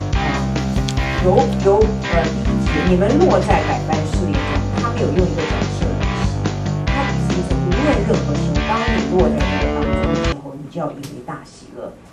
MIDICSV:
0, 0, Header, 1, 5, 480
1, 0, Start_track
1, 0, Tempo, 421348
1, 161, Time_signature, 4, 2, 24, 8
1, 11760, End_track
2, 0, Start_track
2, 0, Title_t, "Tenor saxophone"
2, 0, Program_c, 0, 66
2, 10954, Note_on_c, 0, 50, 83
2, 11219, Note_on_c, 0, 54, 82
2, 11236, Note_off_c, 0, 50, 0
2, 11459, Note_on_c, 0, 52, 99
2, 11476, Note_off_c, 0, 54, 0
2, 11760, Note_off_c, 0, 52, 0
2, 11760, End_track
3, 0, Start_track
3, 0, Title_t, "Overdriven electric guitar"
3, 0, Program_c, 1, 29
3, 0, Note_on_c, 1, 43, 69
3, 0, Note_on_c, 1, 50, 78
3, 138, Note_off_c, 1, 43, 0
3, 144, Note_off_c, 1, 50, 0
3, 168, Note_on_c, 1, 48, 95
3, 176, Note_on_c, 1, 55, 96
3, 182, Note_on_c, 1, 60, 96
3, 384, Note_off_c, 1, 48, 0
3, 389, Note_off_c, 1, 55, 0
3, 396, Note_off_c, 1, 60, 0
3, 398, Note_on_c, 1, 48, 64
3, 403, Note_on_c, 1, 55, 85
3, 614, Note_off_c, 1, 48, 0
3, 617, Note_off_c, 1, 55, 0
3, 641, Note_on_c, 1, 48, 67
3, 641, Note_on_c, 1, 55, 74
3, 856, Note_off_c, 1, 48, 0
3, 856, Note_off_c, 1, 55, 0
3, 885, Note_on_c, 1, 48, 62
3, 886, Note_on_c, 1, 55, 73
3, 1097, Note_off_c, 1, 48, 0
3, 1098, Note_off_c, 1, 55, 0
3, 1109, Note_on_c, 1, 48, 91
3, 1116, Note_on_c, 1, 55, 83
3, 1125, Note_on_c, 1, 60, 94
3, 1339, Note_off_c, 1, 48, 0
3, 1342, Note_off_c, 1, 55, 0
3, 1347, Note_off_c, 1, 60, 0
3, 1366, Note_on_c, 1, 48, 72
3, 1366, Note_on_c, 1, 55, 67
3, 1577, Note_off_c, 1, 55, 0
3, 1578, Note_off_c, 1, 48, 0
3, 1598, Note_on_c, 1, 48, 71
3, 1605, Note_on_c, 1, 55, 66
3, 1813, Note_off_c, 1, 48, 0
3, 1817, Note_off_c, 1, 55, 0
3, 1846, Note_on_c, 1, 48, 63
3, 1850, Note_on_c, 1, 55, 78
3, 2057, Note_off_c, 1, 48, 0
3, 2059, Note_off_c, 1, 55, 0
3, 2087, Note_on_c, 1, 48, 67
3, 2098, Note_on_c, 1, 55, 86
3, 2297, Note_off_c, 1, 48, 0
3, 2303, Note_off_c, 1, 55, 0
3, 2320, Note_on_c, 1, 48, 82
3, 2323, Note_on_c, 1, 55, 89
3, 2335, Note_on_c, 1, 60, 92
3, 2543, Note_off_c, 1, 48, 0
3, 2544, Note_off_c, 1, 55, 0
3, 2550, Note_off_c, 1, 60, 0
3, 2565, Note_on_c, 1, 48, 73
3, 2568, Note_on_c, 1, 55, 62
3, 2776, Note_off_c, 1, 48, 0
3, 2777, Note_off_c, 1, 55, 0
3, 2818, Note_on_c, 1, 48, 69
3, 2824, Note_on_c, 1, 55, 77
3, 3022, Note_off_c, 1, 48, 0
3, 3025, Note_off_c, 1, 55, 0
3, 3041, Note_on_c, 1, 48, 81
3, 3045, Note_on_c, 1, 55, 91
3, 3058, Note_on_c, 1, 60, 94
3, 3263, Note_off_c, 1, 48, 0
3, 3265, Note_off_c, 1, 55, 0
3, 3271, Note_off_c, 1, 60, 0
3, 3291, Note_on_c, 1, 48, 65
3, 3297, Note_on_c, 1, 55, 76
3, 3498, Note_off_c, 1, 48, 0
3, 3501, Note_off_c, 1, 55, 0
3, 3523, Note_on_c, 1, 48, 65
3, 3532, Note_on_c, 1, 55, 70
3, 3734, Note_off_c, 1, 48, 0
3, 3739, Note_off_c, 1, 55, 0
3, 3765, Note_on_c, 1, 48, 67
3, 3769, Note_on_c, 1, 55, 68
3, 3975, Note_off_c, 1, 48, 0
3, 3977, Note_off_c, 1, 55, 0
3, 3982, Note_on_c, 1, 43, 74
3, 3990, Note_on_c, 1, 50, 84
3, 3999, Note_on_c, 1, 55, 81
3, 4213, Note_off_c, 1, 43, 0
3, 4217, Note_off_c, 1, 50, 0
3, 4222, Note_off_c, 1, 55, 0
3, 4235, Note_on_c, 1, 43, 66
3, 4246, Note_on_c, 1, 50, 73
3, 4450, Note_off_c, 1, 43, 0
3, 4456, Note_off_c, 1, 50, 0
3, 4476, Note_on_c, 1, 43, 64
3, 4476, Note_on_c, 1, 50, 82
3, 4688, Note_off_c, 1, 43, 0
3, 4691, Note_off_c, 1, 50, 0
3, 4702, Note_on_c, 1, 43, 76
3, 4708, Note_on_c, 1, 50, 80
3, 4920, Note_off_c, 1, 43, 0
3, 4927, Note_off_c, 1, 50, 0
3, 4933, Note_on_c, 1, 43, 80
3, 4949, Note_on_c, 1, 50, 89
3, 4955, Note_on_c, 1, 55, 100
3, 5169, Note_off_c, 1, 43, 0
3, 5177, Note_off_c, 1, 50, 0
3, 5179, Note_off_c, 1, 55, 0
3, 5185, Note_on_c, 1, 43, 67
3, 5194, Note_on_c, 1, 50, 79
3, 5405, Note_off_c, 1, 43, 0
3, 5407, Note_off_c, 1, 50, 0
3, 5417, Note_on_c, 1, 43, 65
3, 5420, Note_on_c, 1, 50, 70
3, 5641, Note_off_c, 1, 43, 0
3, 5643, Note_off_c, 1, 50, 0
3, 5659, Note_on_c, 1, 43, 64
3, 5665, Note_on_c, 1, 50, 76
3, 5867, Note_off_c, 1, 43, 0
3, 5874, Note_off_c, 1, 50, 0
3, 5881, Note_on_c, 1, 43, 73
3, 5888, Note_on_c, 1, 50, 78
3, 6113, Note_off_c, 1, 43, 0
3, 6116, Note_off_c, 1, 50, 0
3, 6129, Note_on_c, 1, 43, 84
3, 6137, Note_on_c, 1, 50, 96
3, 6147, Note_on_c, 1, 55, 107
3, 6361, Note_off_c, 1, 43, 0
3, 6368, Note_off_c, 1, 50, 0
3, 6375, Note_on_c, 1, 43, 64
3, 6376, Note_off_c, 1, 55, 0
3, 6382, Note_on_c, 1, 50, 75
3, 6601, Note_off_c, 1, 43, 0
3, 6604, Note_off_c, 1, 50, 0
3, 6619, Note_on_c, 1, 43, 67
3, 6624, Note_on_c, 1, 50, 73
3, 6827, Note_off_c, 1, 43, 0
3, 6838, Note_off_c, 1, 50, 0
3, 6840, Note_on_c, 1, 43, 97
3, 6852, Note_on_c, 1, 50, 105
3, 6860, Note_on_c, 1, 55, 99
3, 7083, Note_off_c, 1, 43, 0
3, 7089, Note_off_c, 1, 50, 0
3, 7093, Note_off_c, 1, 55, 0
3, 7097, Note_on_c, 1, 43, 70
3, 7102, Note_on_c, 1, 50, 84
3, 7322, Note_off_c, 1, 43, 0
3, 7324, Note_off_c, 1, 50, 0
3, 7345, Note_on_c, 1, 43, 64
3, 7349, Note_on_c, 1, 50, 73
3, 7566, Note_off_c, 1, 43, 0
3, 7568, Note_off_c, 1, 50, 0
3, 7584, Note_on_c, 1, 43, 62
3, 7590, Note_on_c, 1, 50, 83
3, 7805, Note_off_c, 1, 43, 0
3, 7808, Note_off_c, 1, 50, 0
3, 7823, Note_on_c, 1, 48, 76
3, 7827, Note_on_c, 1, 52, 91
3, 7835, Note_on_c, 1, 55, 89
3, 8055, Note_off_c, 1, 48, 0
3, 8057, Note_off_c, 1, 52, 0
3, 8061, Note_off_c, 1, 55, 0
3, 8076, Note_on_c, 1, 48, 71
3, 8076, Note_on_c, 1, 52, 80
3, 8292, Note_off_c, 1, 48, 0
3, 8292, Note_off_c, 1, 52, 0
3, 8313, Note_on_c, 1, 48, 66
3, 8315, Note_on_c, 1, 52, 70
3, 8531, Note_off_c, 1, 48, 0
3, 8531, Note_off_c, 1, 52, 0
3, 8548, Note_on_c, 1, 48, 74
3, 8556, Note_on_c, 1, 52, 74
3, 8768, Note_off_c, 1, 48, 0
3, 8772, Note_off_c, 1, 52, 0
3, 8785, Note_on_c, 1, 48, 90
3, 8796, Note_on_c, 1, 52, 87
3, 8803, Note_on_c, 1, 55, 105
3, 9014, Note_off_c, 1, 48, 0
3, 9022, Note_off_c, 1, 52, 0
3, 9025, Note_off_c, 1, 55, 0
3, 9028, Note_on_c, 1, 48, 68
3, 9038, Note_on_c, 1, 52, 82
3, 9249, Note_off_c, 1, 48, 0
3, 9253, Note_off_c, 1, 52, 0
3, 9277, Note_on_c, 1, 52, 68
3, 9278, Note_on_c, 1, 48, 74
3, 9493, Note_off_c, 1, 52, 0
3, 9494, Note_off_c, 1, 48, 0
3, 9513, Note_on_c, 1, 48, 62
3, 9517, Note_on_c, 1, 52, 72
3, 9732, Note_off_c, 1, 48, 0
3, 9734, Note_off_c, 1, 52, 0
3, 9753, Note_on_c, 1, 50, 86
3, 9757, Note_on_c, 1, 57, 95
3, 9763, Note_on_c, 1, 62, 105
3, 9972, Note_off_c, 1, 50, 0
3, 9973, Note_off_c, 1, 57, 0
3, 9982, Note_off_c, 1, 62, 0
3, 9985, Note_on_c, 1, 50, 87
3, 9987, Note_on_c, 1, 57, 92
3, 9996, Note_on_c, 1, 62, 101
3, 10214, Note_off_c, 1, 50, 0
3, 10216, Note_off_c, 1, 57, 0
3, 10223, Note_off_c, 1, 62, 0
3, 10227, Note_on_c, 1, 50, 60
3, 10230, Note_on_c, 1, 57, 74
3, 10449, Note_off_c, 1, 50, 0
3, 10450, Note_off_c, 1, 57, 0
3, 10466, Note_on_c, 1, 50, 67
3, 10477, Note_on_c, 1, 57, 80
3, 10689, Note_off_c, 1, 50, 0
3, 10694, Note_off_c, 1, 57, 0
3, 10707, Note_on_c, 1, 50, 94
3, 10714, Note_on_c, 1, 57, 93
3, 10725, Note_on_c, 1, 62, 99
3, 10931, Note_off_c, 1, 50, 0
3, 10936, Note_off_c, 1, 57, 0
3, 10945, Note_on_c, 1, 50, 72
3, 10948, Note_off_c, 1, 62, 0
3, 10950, Note_on_c, 1, 57, 76
3, 11169, Note_off_c, 1, 50, 0
3, 11171, Note_off_c, 1, 57, 0
3, 11189, Note_on_c, 1, 50, 62
3, 11189, Note_on_c, 1, 57, 75
3, 11411, Note_off_c, 1, 50, 0
3, 11411, Note_off_c, 1, 57, 0
3, 11429, Note_on_c, 1, 50, 66
3, 11430, Note_on_c, 1, 57, 82
3, 11651, Note_off_c, 1, 50, 0
3, 11652, Note_off_c, 1, 57, 0
3, 11659, Note_on_c, 1, 48, 82
3, 11666, Note_on_c, 1, 52, 78
3, 11681, Note_on_c, 1, 55, 83
3, 11687, Note_on_c, 1, 60, 102
3, 11700, Note_on_c, 1, 67, 90
3, 11760, Note_off_c, 1, 48, 0
3, 11760, Note_off_c, 1, 52, 0
3, 11760, Note_off_c, 1, 55, 0
3, 11760, Note_off_c, 1, 60, 0
3, 11760, Note_off_c, 1, 67, 0
3, 11760, End_track
4, 0, Start_track
4, 0, Title_t, "Fingered electric bass"
4, 0, Program_c, 2, 33
4, 151, Note_on_c, 2, 36, 98
4, 791, Note_off_c, 2, 36, 0
4, 873, Note_on_c, 2, 48, 83
4, 1088, Note_off_c, 2, 48, 0
4, 1109, Note_on_c, 2, 36, 108
4, 1325, Note_off_c, 2, 36, 0
4, 1344, Note_on_c, 2, 36, 85
4, 1986, Note_off_c, 2, 36, 0
4, 2069, Note_on_c, 2, 36, 102
4, 2284, Note_off_c, 2, 36, 0
4, 2432, Note_on_c, 2, 36, 91
4, 2752, Note_off_c, 2, 36, 0
4, 2795, Note_on_c, 2, 36, 92
4, 3007, Note_off_c, 2, 36, 0
4, 3039, Note_on_c, 2, 40, 94
4, 3249, Note_off_c, 2, 40, 0
4, 3268, Note_on_c, 2, 36, 89
4, 3908, Note_off_c, 2, 36, 0
4, 3989, Note_on_c, 2, 31, 99
4, 4628, Note_off_c, 2, 31, 0
4, 4714, Note_on_c, 2, 43, 78
4, 4926, Note_off_c, 2, 43, 0
4, 4949, Note_on_c, 2, 31, 90
4, 5163, Note_off_c, 2, 31, 0
4, 5189, Note_on_c, 2, 31, 81
4, 5829, Note_off_c, 2, 31, 0
4, 5908, Note_on_c, 2, 31, 102
4, 6123, Note_off_c, 2, 31, 0
4, 6274, Note_on_c, 2, 31, 79
4, 6593, Note_off_c, 2, 31, 0
4, 6637, Note_on_c, 2, 31, 93
4, 6848, Note_off_c, 2, 31, 0
4, 6873, Note_on_c, 2, 35, 93
4, 7086, Note_off_c, 2, 35, 0
4, 7109, Note_on_c, 2, 31, 98
4, 7750, Note_off_c, 2, 31, 0
4, 7837, Note_on_c, 2, 36, 103
4, 8475, Note_off_c, 2, 36, 0
4, 8557, Note_on_c, 2, 48, 76
4, 8769, Note_off_c, 2, 48, 0
4, 8798, Note_on_c, 2, 36, 103
4, 9010, Note_off_c, 2, 36, 0
4, 9032, Note_on_c, 2, 36, 85
4, 9673, Note_off_c, 2, 36, 0
4, 9750, Note_on_c, 2, 38, 111
4, 9966, Note_off_c, 2, 38, 0
4, 10111, Note_on_c, 2, 38, 79
4, 10433, Note_off_c, 2, 38, 0
4, 10478, Note_on_c, 2, 38, 97
4, 10691, Note_off_c, 2, 38, 0
4, 10718, Note_on_c, 2, 42, 82
4, 10932, Note_off_c, 2, 42, 0
4, 10959, Note_on_c, 2, 38, 90
4, 11598, Note_off_c, 2, 38, 0
4, 11679, Note_on_c, 2, 36, 98
4, 11760, Note_off_c, 2, 36, 0
4, 11760, End_track
5, 0, Start_track
5, 0, Title_t, "Drums"
5, 144, Note_on_c, 9, 46, 75
5, 150, Note_on_c, 9, 36, 101
5, 258, Note_off_c, 9, 46, 0
5, 264, Note_off_c, 9, 36, 0
5, 388, Note_on_c, 9, 46, 63
5, 501, Note_off_c, 9, 46, 0
5, 634, Note_on_c, 9, 46, 78
5, 638, Note_on_c, 9, 38, 100
5, 748, Note_off_c, 9, 46, 0
5, 752, Note_off_c, 9, 38, 0
5, 869, Note_on_c, 9, 36, 74
5, 871, Note_on_c, 9, 46, 58
5, 983, Note_off_c, 9, 36, 0
5, 985, Note_off_c, 9, 46, 0
5, 1104, Note_on_c, 9, 46, 70
5, 1109, Note_on_c, 9, 36, 95
5, 1218, Note_off_c, 9, 46, 0
5, 1223, Note_off_c, 9, 36, 0
5, 1343, Note_on_c, 9, 46, 51
5, 1349, Note_on_c, 9, 36, 77
5, 1457, Note_off_c, 9, 46, 0
5, 1463, Note_off_c, 9, 36, 0
5, 1583, Note_on_c, 9, 46, 64
5, 1587, Note_on_c, 9, 38, 102
5, 1697, Note_off_c, 9, 46, 0
5, 1701, Note_off_c, 9, 38, 0
5, 1820, Note_on_c, 9, 46, 61
5, 1934, Note_off_c, 9, 46, 0
5, 2064, Note_on_c, 9, 46, 73
5, 2069, Note_on_c, 9, 36, 96
5, 2178, Note_off_c, 9, 46, 0
5, 2182, Note_off_c, 9, 36, 0
5, 2298, Note_on_c, 9, 46, 60
5, 2412, Note_off_c, 9, 46, 0
5, 2429, Note_on_c, 9, 36, 80
5, 2543, Note_off_c, 9, 36, 0
5, 2554, Note_on_c, 9, 46, 66
5, 2557, Note_on_c, 9, 38, 104
5, 2668, Note_off_c, 9, 46, 0
5, 2671, Note_off_c, 9, 38, 0
5, 2793, Note_on_c, 9, 36, 76
5, 2797, Note_on_c, 9, 46, 46
5, 2907, Note_off_c, 9, 36, 0
5, 2910, Note_off_c, 9, 46, 0
5, 3035, Note_on_c, 9, 36, 94
5, 3038, Note_on_c, 9, 46, 65
5, 3149, Note_off_c, 9, 36, 0
5, 3152, Note_off_c, 9, 46, 0
5, 3269, Note_on_c, 9, 46, 46
5, 3272, Note_on_c, 9, 36, 72
5, 3383, Note_off_c, 9, 46, 0
5, 3386, Note_off_c, 9, 36, 0
5, 3514, Note_on_c, 9, 38, 51
5, 3628, Note_off_c, 9, 38, 0
5, 3641, Note_on_c, 9, 38, 63
5, 3753, Note_off_c, 9, 38, 0
5, 3753, Note_on_c, 9, 38, 82
5, 3867, Note_off_c, 9, 38, 0
5, 3880, Note_on_c, 9, 38, 64
5, 3993, Note_off_c, 9, 38, 0
5, 3993, Note_on_c, 9, 36, 104
5, 3997, Note_on_c, 9, 46, 70
5, 4107, Note_off_c, 9, 36, 0
5, 4111, Note_off_c, 9, 46, 0
5, 4238, Note_on_c, 9, 46, 62
5, 4352, Note_off_c, 9, 46, 0
5, 4471, Note_on_c, 9, 46, 64
5, 4474, Note_on_c, 9, 38, 109
5, 4585, Note_off_c, 9, 46, 0
5, 4588, Note_off_c, 9, 38, 0
5, 4712, Note_on_c, 9, 36, 75
5, 4722, Note_on_c, 9, 46, 50
5, 4826, Note_off_c, 9, 36, 0
5, 4835, Note_off_c, 9, 46, 0
5, 4951, Note_on_c, 9, 36, 93
5, 4955, Note_on_c, 9, 46, 73
5, 5065, Note_off_c, 9, 36, 0
5, 5069, Note_off_c, 9, 46, 0
5, 5190, Note_on_c, 9, 36, 76
5, 5192, Note_on_c, 9, 46, 51
5, 5303, Note_off_c, 9, 36, 0
5, 5306, Note_off_c, 9, 46, 0
5, 5439, Note_on_c, 9, 46, 74
5, 5443, Note_on_c, 9, 38, 110
5, 5553, Note_off_c, 9, 46, 0
5, 5557, Note_off_c, 9, 38, 0
5, 5669, Note_on_c, 9, 46, 52
5, 5783, Note_off_c, 9, 46, 0
5, 5909, Note_on_c, 9, 36, 98
5, 5912, Note_on_c, 9, 46, 69
5, 6023, Note_off_c, 9, 36, 0
5, 6026, Note_off_c, 9, 46, 0
5, 6154, Note_on_c, 9, 46, 60
5, 6268, Note_off_c, 9, 46, 0
5, 6269, Note_on_c, 9, 36, 72
5, 6383, Note_off_c, 9, 36, 0
5, 6394, Note_on_c, 9, 46, 66
5, 6397, Note_on_c, 9, 38, 98
5, 6508, Note_off_c, 9, 46, 0
5, 6511, Note_off_c, 9, 38, 0
5, 6634, Note_on_c, 9, 36, 84
5, 6639, Note_on_c, 9, 46, 44
5, 6748, Note_off_c, 9, 36, 0
5, 6753, Note_off_c, 9, 46, 0
5, 6871, Note_on_c, 9, 46, 65
5, 6873, Note_on_c, 9, 36, 107
5, 6985, Note_off_c, 9, 46, 0
5, 6987, Note_off_c, 9, 36, 0
5, 7111, Note_on_c, 9, 36, 81
5, 7118, Note_on_c, 9, 46, 48
5, 7225, Note_off_c, 9, 36, 0
5, 7232, Note_off_c, 9, 46, 0
5, 7353, Note_on_c, 9, 46, 67
5, 7357, Note_on_c, 9, 38, 103
5, 7467, Note_off_c, 9, 46, 0
5, 7470, Note_off_c, 9, 38, 0
5, 7588, Note_on_c, 9, 46, 56
5, 7702, Note_off_c, 9, 46, 0
5, 7833, Note_on_c, 9, 36, 110
5, 7833, Note_on_c, 9, 46, 75
5, 7946, Note_off_c, 9, 46, 0
5, 7947, Note_off_c, 9, 36, 0
5, 8077, Note_on_c, 9, 46, 56
5, 8191, Note_off_c, 9, 46, 0
5, 8313, Note_on_c, 9, 46, 69
5, 8317, Note_on_c, 9, 38, 99
5, 8427, Note_off_c, 9, 46, 0
5, 8431, Note_off_c, 9, 38, 0
5, 8548, Note_on_c, 9, 46, 49
5, 8554, Note_on_c, 9, 36, 74
5, 8661, Note_off_c, 9, 46, 0
5, 8668, Note_off_c, 9, 36, 0
5, 8796, Note_on_c, 9, 46, 71
5, 8797, Note_on_c, 9, 36, 97
5, 8910, Note_off_c, 9, 46, 0
5, 8911, Note_off_c, 9, 36, 0
5, 9033, Note_on_c, 9, 46, 53
5, 9037, Note_on_c, 9, 36, 71
5, 9147, Note_off_c, 9, 46, 0
5, 9151, Note_off_c, 9, 36, 0
5, 9270, Note_on_c, 9, 46, 68
5, 9274, Note_on_c, 9, 38, 98
5, 9384, Note_off_c, 9, 46, 0
5, 9388, Note_off_c, 9, 38, 0
5, 9511, Note_on_c, 9, 46, 59
5, 9514, Note_on_c, 9, 38, 32
5, 9625, Note_off_c, 9, 46, 0
5, 9628, Note_off_c, 9, 38, 0
5, 9737, Note_on_c, 9, 46, 75
5, 9752, Note_on_c, 9, 36, 109
5, 9851, Note_off_c, 9, 46, 0
5, 9866, Note_off_c, 9, 36, 0
5, 9989, Note_on_c, 9, 46, 61
5, 10103, Note_off_c, 9, 46, 0
5, 10114, Note_on_c, 9, 36, 74
5, 10228, Note_off_c, 9, 36, 0
5, 10231, Note_on_c, 9, 46, 76
5, 10234, Note_on_c, 9, 38, 104
5, 10345, Note_off_c, 9, 46, 0
5, 10348, Note_off_c, 9, 38, 0
5, 10472, Note_on_c, 9, 46, 49
5, 10476, Note_on_c, 9, 36, 75
5, 10586, Note_off_c, 9, 46, 0
5, 10590, Note_off_c, 9, 36, 0
5, 10709, Note_on_c, 9, 46, 64
5, 10717, Note_on_c, 9, 36, 104
5, 10823, Note_off_c, 9, 46, 0
5, 10831, Note_off_c, 9, 36, 0
5, 10952, Note_on_c, 9, 46, 45
5, 10955, Note_on_c, 9, 36, 79
5, 11066, Note_off_c, 9, 46, 0
5, 11069, Note_off_c, 9, 36, 0
5, 11198, Note_on_c, 9, 36, 55
5, 11312, Note_off_c, 9, 36, 0
5, 11316, Note_on_c, 9, 36, 61
5, 11429, Note_off_c, 9, 36, 0
5, 11435, Note_on_c, 9, 36, 76
5, 11549, Note_off_c, 9, 36, 0
5, 11551, Note_on_c, 9, 38, 78
5, 11665, Note_off_c, 9, 38, 0
5, 11669, Note_on_c, 9, 49, 106
5, 11669, Note_on_c, 9, 57, 72
5, 11676, Note_on_c, 9, 36, 105
5, 11760, Note_off_c, 9, 36, 0
5, 11760, Note_off_c, 9, 49, 0
5, 11760, Note_off_c, 9, 57, 0
5, 11760, End_track
0, 0, End_of_file